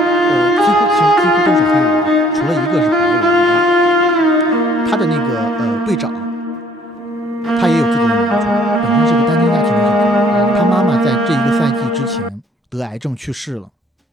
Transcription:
0, 0, Header, 1, 3, 480
1, 0, Start_track
1, 0, Tempo, 500000
1, 11796, End_track
2, 0, Start_track
2, 0, Title_t, "Horsehead fiddle"
2, 0, Program_c, 0, 110
2, 0, Note_on_c, 0, 65, 94
2, 555, Note_on_c, 0, 68, 96
2, 569, Note_off_c, 0, 65, 0
2, 833, Note_off_c, 0, 68, 0
2, 839, Note_on_c, 0, 68, 95
2, 1130, Note_on_c, 0, 65, 94
2, 1145, Note_off_c, 0, 68, 0
2, 1402, Note_on_c, 0, 63, 94
2, 1416, Note_off_c, 0, 65, 0
2, 1952, Note_off_c, 0, 63, 0
2, 1957, Note_on_c, 0, 63, 85
2, 2222, Note_off_c, 0, 63, 0
2, 2244, Note_on_c, 0, 63, 75
2, 2308, Note_on_c, 0, 65, 68
2, 2323, Note_off_c, 0, 63, 0
2, 2384, Note_on_c, 0, 63, 79
2, 2398, Note_off_c, 0, 65, 0
2, 2463, Note_on_c, 0, 65, 73
2, 2478, Note_off_c, 0, 63, 0
2, 2547, Note_on_c, 0, 63, 84
2, 2562, Note_off_c, 0, 65, 0
2, 2804, Note_on_c, 0, 65, 87
2, 2818, Note_off_c, 0, 63, 0
2, 3084, Note_off_c, 0, 65, 0
2, 3092, Note_on_c, 0, 65, 98
2, 3919, Note_on_c, 0, 63, 90
2, 3934, Note_off_c, 0, 65, 0
2, 4335, Note_on_c, 0, 58, 81
2, 4349, Note_off_c, 0, 63, 0
2, 6153, Note_off_c, 0, 58, 0
2, 7155, Note_on_c, 0, 58, 94
2, 7975, Note_on_c, 0, 56, 80
2, 7990, Note_off_c, 0, 58, 0
2, 8402, Note_on_c, 0, 58, 92
2, 8416, Note_off_c, 0, 56, 0
2, 9024, Note_off_c, 0, 58, 0
2, 9024, Note_on_c, 0, 58, 55
2, 9087, Note_on_c, 0, 56, 85
2, 9101, Note_off_c, 0, 58, 0
2, 10472, Note_off_c, 0, 56, 0
2, 10478, Note_on_c, 0, 58, 85
2, 11567, Note_off_c, 0, 58, 0
2, 11796, End_track
3, 0, Start_track
3, 0, Title_t, "Horsehead fiddle"
3, 0, Program_c, 1, 110
3, 6715, Note_on_c, 1, 58, 63
3, 11196, Note_off_c, 1, 58, 0
3, 11201, Note_on_c, 1, 58, 68
3, 11796, Note_off_c, 1, 58, 0
3, 11796, End_track
0, 0, End_of_file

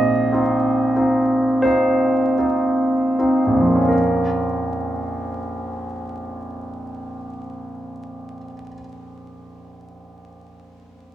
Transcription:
0, 0, Header, 1, 2, 480
1, 0, Start_track
1, 0, Key_signature, -5, "minor"
1, 0, Tempo, 1948052
1, 406, Tempo, 2264151
1, 886, Time_signature, 4, 2, 24, 8
1, 886, Tempo, 2090592
1, 2546, End_track
2, 0, Start_track
2, 0, Title_t, "Grand piano"
2, 0, Program_c, 0, 0
2, 0, Control_c, 0, 64, 127
2, 0, Note_on_c, 0, 34, 36
2, 0, Note_on_c, 0, 60, 28
2, 0, Note_on_c, 0, 63, 30
2, 0, Note_on_c, 0, 65, 33
2, 0, Note_on_c, 0, 75, 62
2, 0, Note_on_c, 0, 77, 49
2, 77, Note_off_c, 0, 34, 0
2, 80, Note_off_c, 0, 60, 0
2, 80, Note_on_c, 0, 60, 28
2, 82, Note_off_c, 0, 63, 0
2, 82, Note_on_c, 0, 63, 28
2, 83, Note_off_c, 0, 65, 0
2, 83, Note_on_c, 0, 65, 30
2, 228, Note_off_c, 0, 60, 0
2, 229, Note_off_c, 0, 63, 0
2, 229, Note_off_c, 0, 65, 0
2, 237, Note_on_c, 0, 60, 27
2, 238, Note_on_c, 0, 63, 27
2, 239, Note_on_c, 0, 65, 29
2, 395, Note_off_c, 0, 60, 0
2, 396, Note_off_c, 0, 63, 0
2, 396, Note_off_c, 0, 65, 0
2, 400, Note_on_c, 0, 72, 49
2, 403, Note_off_c, 0, 75, 0
2, 405, Note_on_c, 0, 60, 28
2, 406, Note_on_c, 0, 63, 30
2, 407, Note_on_c, 0, 65, 31
2, 553, Note_off_c, 0, 60, 0
2, 554, Note_off_c, 0, 63, 0
2, 554, Note_off_c, 0, 65, 0
2, 562, Note_on_c, 0, 60, 25
2, 563, Note_on_c, 0, 63, 27
2, 563, Note_on_c, 0, 65, 28
2, 724, Note_off_c, 0, 60, 0
2, 724, Note_off_c, 0, 63, 0
2, 724, Note_off_c, 0, 65, 0
2, 732, Note_on_c, 0, 60, 24
2, 733, Note_on_c, 0, 65, 26
2, 734, Note_on_c, 0, 63, 25
2, 791, Note_on_c, 0, 34, 30
2, 807, Note_on_c, 0, 41, 23
2, 821, Note_on_c, 0, 53, 25
2, 837, Note_on_c, 0, 58, 24
2, 852, Note_on_c, 0, 61, 26
2, 865, Note_off_c, 0, 65, 0
2, 868, Note_on_c, 0, 65, 24
2, 878, Note_off_c, 0, 60, 0
2, 878, Note_off_c, 0, 63, 0
2, 880, Note_on_c, 0, 70, 36
2, 884, Note_off_c, 0, 72, 0
2, 892, Control_c, 0, 64, 0
2, 893, Note_off_c, 0, 77, 0
2, 958, Control_c, 0, 64, 127
2, 1912, Note_off_c, 0, 34, 0
2, 1929, Note_off_c, 0, 41, 0
2, 1945, Note_off_c, 0, 53, 0
2, 1961, Note_off_c, 0, 58, 0
2, 1978, Note_off_c, 0, 61, 0
2, 1995, Note_off_c, 0, 65, 0
2, 2008, Note_off_c, 0, 70, 0
2, 2546, End_track
0, 0, End_of_file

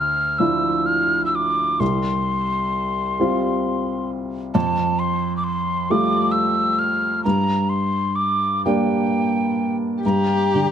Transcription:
0, 0, Header, 1, 4, 480
1, 0, Start_track
1, 0, Tempo, 937500
1, 927, Time_signature, 6, 3, 24, 8
1, 1404, Tempo, 900901
1, 3804, Tempo, 934579
1, 5587, End_track
2, 0, Start_track
2, 0, Title_t, "Tin whistle"
2, 0, Program_c, 0, 75
2, 0, Note_on_c, 0, 89, 67
2, 196, Note_on_c, 0, 88, 65
2, 204, Note_off_c, 0, 89, 0
2, 440, Note_on_c, 0, 89, 66
2, 448, Note_off_c, 0, 88, 0
2, 640, Note_off_c, 0, 89, 0
2, 643, Note_on_c, 0, 88, 44
2, 692, Note_on_c, 0, 86, 69
2, 700, Note_off_c, 0, 88, 0
2, 921, Note_on_c, 0, 84, 69
2, 928, Note_off_c, 0, 86, 0
2, 2128, Note_off_c, 0, 84, 0
2, 2361, Note_on_c, 0, 81, 80
2, 2602, Note_on_c, 0, 84, 73
2, 2610, Note_off_c, 0, 81, 0
2, 2800, Note_off_c, 0, 84, 0
2, 2803, Note_on_c, 0, 86, 53
2, 2840, Note_on_c, 0, 84, 75
2, 2848, Note_off_c, 0, 86, 0
2, 3091, Note_on_c, 0, 86, 79
2, 3099, Note_off_c, 0, 84, 0
2, 3308, Note_on_c, 0, 88, 73
2, 3316, Note_off_c, 0, 86, 0
2, 3559, Note_on_c, 0, 89, 73
2, 3567, Note_off_c, 0, 88, 0
2, 3796, Note_off_c, 0, 89, 0
2, 3799, Note_on_c, 0, 82, 78
2, 4033, Note_on_c, 0, 84, 67
2, 4041, Note_off_c, 0, 82, 0
2, 4270, Note_on_c, 0, 86, 69
2, 4278, Note_off_c, 0, 84, 0
2, 4511, Note_off_c, 0, 86, 0
2, 4527, Note_on_c, 0, 79, 56
2, 5097, Note_off_c, 0, 79, 0
2, 5247, Note_on_c, 0, 82, 59
2, 5587, Note_off_c, 0, 82, 0
2, 5587, End_track
3, 0, Start_track
3, 0, Title_t, "Cello"
3, 0, Program_c, 1, 42
3, 5230, Note_on_c, 1, 67, 63
3, 5587, Note_off_c, 1, 67, 0
3, 5587, End_track
4, 0, Start_track
4, 0, Title_t, "Upright piano"
4, 0, Program_c, 2, 0
4, 0, Control_c, 2, 64, 127
4, 0, Note_on_c, 2, 38, 45
4, 202, Note_on_c, 2, 53, 37
4, 202, Note_on_c, 2, 62, 32
4, 209, Note_on_c, 2, 64, 44
4, 905, Note_off_c, 2, 38, 0
4, 905, Note_off_c, 2, 53, 0
4, 905, Note_off_c, 2, 62, 0
4, 908, Note_off_c, 2, 64, 0
4, 921, Note_on_c, 2, 36, 48
4, 934, Control_c, 2, 64, 0
4, 1025, Control_c, 2, 64, 127
4, 1646, Note_on_c, 2, 55, 40
4, 1651, Note_on_c, 2, 60, 35
4, 1653, Note_on_c, 2, 65, 45
4, 2344, Note_off_c, 2, 36, 0
4, 2345, Note_off_c, 2, 55, 0
4, 2347, Note_off_c, 2, 60, 0
4, 2348, Note_off_c, 2, 65, 0
4, 2367, Note_on_c, 2, 41, 49
4, 2375, Control_c, 2, 64, 0
4, 2468, Control_c, 2, 64, 127
4, 3088, Note_on_c, 2, 55, 41
4, 3090, Note_on_c, 2, 57, 39
4, 3093, Note_on_c, 2, 65, 48
4, 3781, Note_off_c, 2, 41, 0
4, 3787, Note_off_c, 2, 55, 0
4, 3788, Note_off_c, 2, 57, 0
4, 3789, Note_off_c, 2, 65, 0
4, 3808, Note_on_c, 2, 43, 48
4, 3810, Control_c, 2, 64, 0
4, 3913, Control_c, 2, 64, 127
4, 4529, Note_on_c, 2, 55, 37
4, 4529, Note_on_c, 2, 58, 35
4, 4535, Note_on_c, 2, 62, 43
4, 5218, Note_off_c, 2, 43, 0
4, 5223, Note_off_c, 2, 55, 0
4, 5223, Note_off_c, 2, 58, 0
4, 5226, Note_off_c, 2, 62, 0
4, 5242, Control_c, 2, 64, 0
4, 5246, Note_on_c, 2, 43, 44
4, 5331, Control_c, 2, 64, 127
4, 5499, Note_on_c, 2, 50, 36
4, 5587, Note_off_c, 2, 43, 0
4, 5587, Note_off_c, 2, 50, 0
4, 5587, End_track
0, 0, End_of_file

